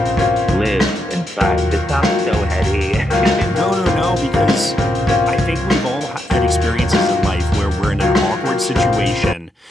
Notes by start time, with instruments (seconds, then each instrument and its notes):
Already playing: fingered electric bass A#1, upright piano C#3 A#3 C4 F4
0.05 closed hi-hat
0.17 upright piano A#3 C4 C#4 F4, kick, closed hi-hat
0.36 closed hi-hat
0.48 fingered electric bass C2, kick, closed hi-hat
0.65 closed hi-hat
0.80 cross-stick, snare
0.96 closed hi-hat
1.11 closed hi-hat
1.27 closed hi-hat
1.40 fingered electric bass D#2, upright piano D#3 F#3 A#3 F4, kick, closed hi-hat
1.58 closed hi-hat
1.71 closed hi-hat
1.89 fingered electric bass D#2, closed hi-hat
2.02 upright piano D#3 F#3 A#3 F4, cross-stick, snare
2.19 closed hi-hat
2.33 fingered electric bass D#2, kick, closed hi-hat
2.50 closed hi-hat
2.62 kick, closed hi-hat
2.81 closed hi-hat
2.93 fingered electric bass C#2, kick, closed hi-hat
3.10 upright piano D#3 F#3 A#3 F4, snare, closed hi-hat
3.25 cross-stick, snare
3.41 kick, closed hi-hat
3.54 upright piano D#3 F#3 A#3 F4, closed hi-hat
3.72 closed hi-hat
3.85 fingered electric bass A#1, upright piano C#3 A#3 C4 F4, kick, closed hi-hat
4.03 closed hi-hat
4.16 closed hi-hat
4.33 fingered electric bass G#1, upright piano C#3 A#3 C4 F4, kick, closed hi-hat
4.48 cross-stick, snare
4.64 closed hi-hat
4.77 fingered electric bass A#1, upright piano C#3 A#3 C4 F4, kick, closed hi-hat
4.95 closed hi-hat
5.07 upright piano A#3 C4 C#4 F4, kick, closed hi-hat
5.26 closed hi-hat
5.38 fingered electric bass C2, kick, closed hi-hat
5.55 closed hi-hat
5.70 cross-stick, snare
5.86 closed hi-hat
6.01 closed hi-hat
6.17 closed hi-hat
6.30 fingered electric bass D#2, upright piano D#3 F#3 A#3 F4, kick, closed hi-hat
6.48 closed hi-hat
6.61 closed hi-hat
6.78 fingered electric bass D#2, kick, closed hi-hat
6.92 upright piano D#3 F#3 A#3 F4, cross-stick, snare
7.09 closed hi-hat
7.23 fingered electric bass D#2, kick, closed hi-hat
7.40 closed hi-hat
7.52 kick, closed hi-hat
7.71 closed hi-hat
7.83 fingered electric bass C#2, kick, closed hi-hat
8.00 upright piano D#3 F#3 A#3 F4, closed hi-hat
8.15 cross-stick, snare
8.31 closed hi-hat
8.44 upright piano D#3 F#3 A#3 F4, closed hi-hat
8.62 closed hi-hat
8.75 fingered electric bass A#1, upright piano C#3 A#3 C4 F4, kick, closed hi-hat
8.93 closed hi-hat
9.06 closed hi-hat
9.23 fingered electric bass G#1, upright piano C#3 A#3 C4 F4, kick, closed hi-hat